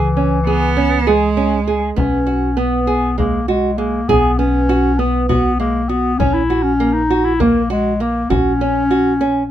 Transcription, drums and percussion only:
1.98 frame drum
2.89 frame drum
3.19 frame drum
4.10 frame drum
4.99 frame drum
5.30 frame drum
6.20 frame drum
7.11 frame drum
7.40 frame drum
8.31 frame drum

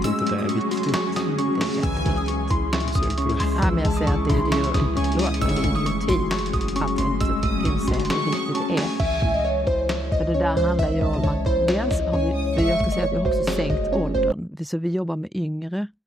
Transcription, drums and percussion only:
0.04 closed hi-hat
0.27 closed hi-hat
0.49 closed hi-hat
0.71 closed hi-hat
0.77 closed hi-hat
0.83 closed hi-hat
0.89 closed hi-hat
0.94 snare, clap, closed hi-hat
1.16 snare, closed hi-hat
1.39 closed hi-hat
1.61 snare, clap, open hi-hat
1.83 kick, closed hi-hat
2.06 kick, closed hi-hat
2.28 closed hi-hat
2.50 kick, closed hi-hat
2.73 snare, clap, closed hi-hat
2.80 closed hi-hat
2.88 closed hi-hat
2.95 kick, closed hi-hat
3.03 closed hi-hat
3.10 closed hi-hat
3.18 closed hi-hat
3.29 closed hi-hat
3.40 closed hi-hat
3.62 kick, closed hi-hat
3.85 kick, closed hi-hat
4.07 kick, closed hi-hat
4.30 kick, closed hi-hat
4.52 snare, clap, closed hi-hat
4.64 closed hi-hat
4.74 kick, snare, closed hi-hat
4.97 closed hi-hat
5.04 closed hi-hat
5.12 closed hi-hat
5.19 closed hi-hat, open hi-hat
5.27 closed hi-hat
5.34 closed hi-hat
5.41 kick, closed hi-hat
5.49 closed hi-hat
5.56 closed hi-hat
5.64 kick, closed hi-hat
5.86 closed hi-hat
6.09 kick, closed hi-hat
6.31 snare, clap, closed hi-hat
6.38 closed hi-hat
6.46 closed hi-hat
6.53 kick, closed hi-hat
6.61 closed hi-hat
6.68 closed hi-hat
6.76 closed hi-hat
6.88 closed hi-hat
6.98 closed hi-hat
7.20 kick, closed hi-hat
7.43 kick, closed hi-hat
7.65 kick, closed hi-hat
7.88 kick, closed hi-hat
7.94 closed hi-hat
8.00 closed hi-hat
8.05 closed hi-hat
8.10 snare, clap, closed hi-hat
8.33 snare, closed hi-hat
8.55 closed hi-hat
8.77 snare, clap, open hi-hat
9.00 kick, crash
9.22 kick
9.67 kick
9.89 snare, clap
10.12 kick
10.79 kick
11.01 kick
11.24 kick
11.46 kick
11.68 snare, clap
11.91 kick, snare
12.58 kick
12.80 kick
13.25 kick
13.47 snare, clap
13.70 kick

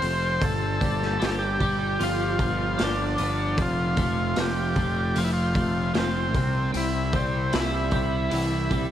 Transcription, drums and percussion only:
0.02 open hi-hat
0.42 kick, open hi-hat
0.81 kick, open hi-hat
1.03 snare
1.22 snare, open hi-hat
1.61 kick, open hi-hat
2.00 open hi-hat
2.39 kick, open hi-hat
2.79 snare, open hi-hat
3.18 open hi-hat
3.58 kick, open hi-hat
3.97 kick, open hi-hat
4.36 snare, open hi-hat
4.76 kick, open hi-hat
5.16 open hi-hat
5.55 kick, open hi-hat
5.94 snare, open hi-hat
6.34 kick, open hi-hat
6.74 open hi-hat
7.13 kick, open hi-hat
7.53 snare, open hi-hat
7.91 kick, open hi-hat
8.31 open hi-hat
8.71 kick, open hi-hat

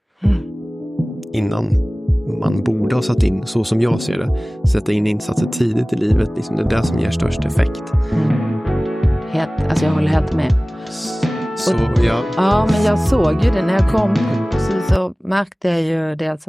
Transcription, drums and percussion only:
0.25 kick, closed hi-hat
0.62 closed hi-hat
0.81 closed hi-hat
0.99 snare, closed hi-hat
1.35 closed hi-hat
1.54 closed hi-hat
1.72 kick, closed hi-hat
2.08 kick, closed hi-hat
2.27 closed hi-hat
2.45 snare, closed hi-hat
2.64 closed hi-hat
2.81 closed hi-hat
3.00 closed hi-hat
3.18 kick, closed hi-hat
3.54 closed hi-hat
3.73 closed hi-hat
3.91 snare, closed hi-hat
4.28 kick, closed hi-hat
4.46 closed hi-hat
4.64 kick, closed hi-hat
5.01 closed hi-hat
5.19 closed hi-hat
5.37 snare, closed hi-hat
5.56 closed hi-hat
5.74 closed hi-hat
5.92 closed hi-hat
6.10 kick, closed hi-hat
6.47 closed hi-hat
6.66 closed hi-hat
6.84 snare, closed hi-hat
7.21 closed hi-hat
7.39 closed hi-hat
7.57 kick, closed hi-hat
7.93 kick, closed hi-hat
8.12 closed hi-hat
8.30 snare, closed hi-hat
8.49 closed hi-hat
8.67 closed hi-hat
8.85 closed hi-hat
9.03 kick, closed hi-hat
9.22 closed hi-hat
9.40 closed hi-hat
9.58 closed hi-hat
9.76 snare, closed hi-hat
10.13 kick, closed hi-hat
10.32 closed hi-hat
10.50 kick, closed hi-hat
10.68 closed hi-hat
10.86 closed hi-hat
11.05 closed hi-hat
11.23 snare, closed hi-hat
11.42 closed hi-hat
11.60 closed hi-hat
11.78 closed hi-hat
11.96 kick, closed hi-hat, crash
12.33 closed hi-hat
12.51 closed hi-hat
12.69 snare, closed hi-hat
13.06 kick, closed hi-hat
13.24 closed hi-hat
13.42 kick, closed hi-hat
13.79 kick, closed hi-hat
13.98 closed hi-hat
14.16 snare, closed hi-hat
14.34 closed hi-hat
14.52 closed hi-hat
14.71 closed hi-hat
14.89 kick, closed hi-hat

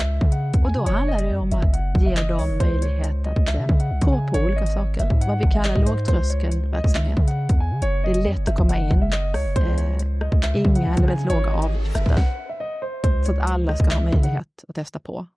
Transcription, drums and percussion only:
0.21 kick
0.32 closed hi-hat
0.53 kick, closed hi-hat
0.86 closed hi-hat
1.18 closed hi-hat
1.51 closed hi-hat
1.62 kick
1.74 closed hi-hat
1.95 kick
2.17 clap, closed hi-hat
2.39 open hi-hat
2.60 kick, closed hi-hat
2.82 closed hi-hat
3.04 closed hi-hat
3.36 kick
3.47 clap, closed hi-hat
3.69 kick
3.80 closed hi-hat
4.01 kick, closed hi-hat
4.34 closed hi-hat
4.66 closed hi-hat
4.99 closed hi-hat
5.10 kick
5.21 closed hi-hat
5.43 kick
5.64 clap, closed hi-hat
5.75 kick
5.87 closed hi-hat
6.08 kick, closed hi-hat
6.30 closed hi-hat
6.52 closed hi-hat
6.84 kick
6.95 clap, closed hi-hat
7.17 kick
7.28 closed hi-hat
7.49 kick, closed hi-hat
7.82 closed hi-hat
8.14 closed hi-hat
8.47 cross-stick, closed hi-hat
8.58 kick
8.69 closed hi-hat
8.91 kick
9.12 clap, closed hi-hat
9.34 cross-stick, open hi-hat
9.56 kick, closed hi-hat
9.78 closed hi-hat
9.99 closed hi-hat
10.21 cross-stick
10.32 kick
10.43 clap, closed hi-hat
10.65 kick
10.75 closed hi-hat
10.97 kick, closed hi-hat
11.08 cross-stick
11.30 closed hi-hat
11.62 closed hi-hat
11.95 cross-stick, closed hi-hat
12.06 kick
12.17 kick, snare
13.04 kick, closed hi-hat
13.26 closed hi-hat
13.47 closed hi-hat
13.69 cross-stick
13.80 kick
13.91 clap, closed hi-hat
14.12 kick
14.23 closed hi-hat

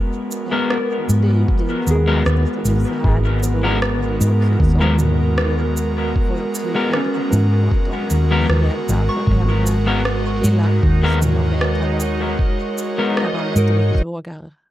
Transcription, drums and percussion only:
0.31 shaker
0.70 cross-stick
1.09 shaker
1.48 kick
1.87 shaker
2.26 cross-stick
2.65 shaker
3.04 kick
3.43 shaker
3.82 cross-stick
4.21 shaker
4.60 kick
4.99 mid tom, shaker
5.38 cross-stick
5.77 shaker
6.16 kick
6.55 shaker
6.93 cross-stick
7.33 shaker
7.71 kick
8.10 shaker
8.50 cross-stick
8.89 shaker
9.27 kick
9.67 shaker
10.05 cross-stick
10.44 shaker
10.83 kick
11.22 mid tom, shaker
11.61 cross-stick
12.00 shaker
12.39 kick
12.78 shaker
13.17 cross-stick
13.56 shaker
13.95 kick

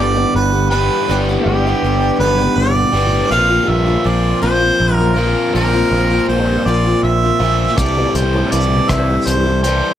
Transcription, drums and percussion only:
7.78 kick, closed hi-hat
8.15 closed hi-hat
8.52 closed hi-hat
8.89 kick, cross-stick, closed hi-hat
9.27 closed hi-hat
9.64 closed hi-hat

